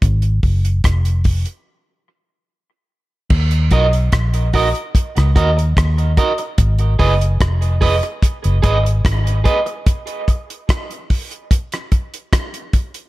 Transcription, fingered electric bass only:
\new Staff \with { instrumentName = "Fingered electric bass" } { \clef bass \time 4/4 \key ees \minor \tempo 4 = 73 aes,,8 ges,,8 f,,8. r2 r16 | ees,8 ces,8 bes,,8. r8 des,16 ees,8 ees,8 r8 | aes,,8 ges,,8 f,,8. r8 ges,,16 aes,,8 aes,,8 r8 | r1 | }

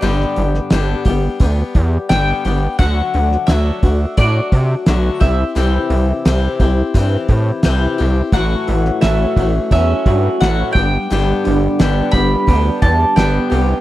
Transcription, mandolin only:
\new Staff \with { instrumentName = "Mandolin" } { \time 4/4 \key g \major \tempo 4 = 87 d''4. r4. g''4 | fis''4 e''4 d''4. e''8~ | e''4. r2 r8 | fis''4 e''4 e''4 fis''8 g''8~ |
g''4. b''4 a''8 g''4 | }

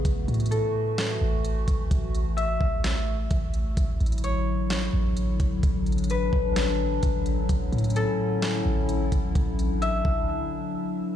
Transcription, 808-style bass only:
\new Staff \with { instrumentName = "808-style bass" } { \clef bass \time 4/4 \key e \mixolydian \tempo 4 = 129 a,,8 a,2 a,,4 a,,8 | a,,4. a,,4. a,,4 | a,,8 a,,2 a,,4 a,,8 | a,,4. a,,4. a,,4 |
a,,8 a,2 a,,4 a,,8 | a,,4. a,,8 r2 | }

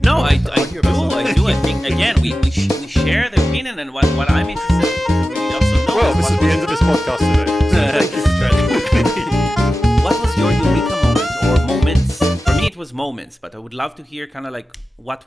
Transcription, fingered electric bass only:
\new Staff \with { instrumentName = "Fingered electric bass" } { \clef bass \time 4/4 \key f \dorian \tempo 4 = 113 bes,,8 bes,,16 r8. f,8 r8 c,8 c,16 r16 e,16 r16 | ees,16 r8 g,16 r8 ees,8 r16 ees,8 r8. ees,8 | f,16 r8 f16 r8 f,16 r8. aes,16 r8. f,16 ges,16 | f,16 r8 f16 r8 f,16 r8. aes,16 r8. f,16 b,,16 |
bes,,16 r8 bes,16 r8 bes,,16 r16 c,16 r16 bes,16 r8. aes,16 b,,16 | bes,,16 r8 bes,16 r8 bes,,16 r8. c,16 r16 f,16 r16 g,,16 ges,,16 | }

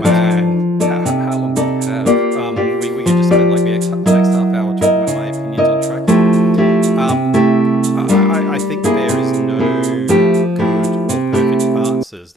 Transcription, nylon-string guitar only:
\new Staff \with { instrumentName = "Nylon-string guitar" } { \time 4/4 \key f \major \tempo 4 = 120 << { <ees' a' d''>4 r8 <ees' a' d''>4. <ees' a' d''>4 | <f' g' d''>4 <f' g' d''>4. <f' g' d''>4. | <e' bes' ees''>4. <e' bes' ees''>4. <e' bes' ees''>4 | <a e' g'>4 <a e' g'>4 r8 <a e' g'>4. |
<d' f' bes'>4 r8 <bes e' aes'>4. <bes e' gis'>8 r8 | <a e' g'>8 r8 <a e' g'>4 r8 <a e' g'>4. | } \\ { f2 c2 | bes2 f2 | ges2 des2 | f2 c2 |
g2 c2 | f2 c2 | } >> }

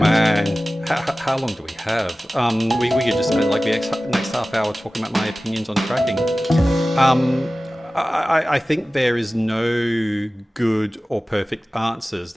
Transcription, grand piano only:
\new Staff \with { instrumentName = "Grand piano" } { \time 4/4 \key cis \minor \tempo 4 = 147 << { r1 | r2 r8 gis''8 e''8 b'8 | r1 | r2 r8 e''8 b'4 |
r1 | r1 | } \\ { <e cis' b'>1~ | <e cis' b'>1 | <a cis' b'>1~ | <a cis' b'>1 |
<e cis' b'>1~ | <e cis' b'>1 | } >> }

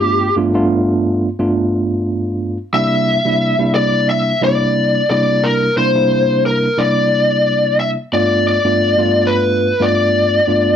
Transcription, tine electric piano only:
\new Staff \with { instrumentName = "Tine electric piano" } { \time 4/4 \key c \major \tempo 4 = 89 <g, a b d' f'>16 r16 <g, a b d' f'>16 <g, a b d' f'>4 r16 <g, a b d' f'>4.~ <g, a b d' f'>16 r16 | <c g bes d' e'>8. <c g bes d' e'>8 <c g bes d' e'>4 r16 <c g bes d' e'>8. r16 <c g bes d' e'>8~ | <c g bes d' e'>16 r16 <c g bes d' e'>16 <c g bes d' e'>4 r16 <c g bes d' e'>4.~ <c g bes d' e'>16 r16 | <g, a b d' f'>8. <g, a b d' f'>8 <g, a b d' f'>4 r16 <g, a b d' f'>8. r16 <g, a b d' f'>8 | }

